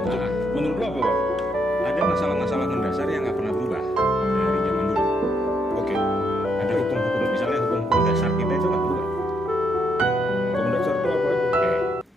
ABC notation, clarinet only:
X:1
M:4/4
L:1/16
Q:1/4=60
K:Em
V:1 name="Clarinet"
B3 z ^c2 d2 B2 A2 G2 F2 | A4 G4 A2 B2 c2 A2 | G2 F2 G2 A2 B2 ^c2 B4 |]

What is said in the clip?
Untuk- Ah, ah. Menurut lo apa bang? Ada masalah-masalah mendasar yang nggak pernah berubah dari zaman dulu. Oke. Ada itu? hukum-hukum, misalnya hukum-hukum dasar kita itu nggak berubah. Hukum dasar tuh apa aja? Oke,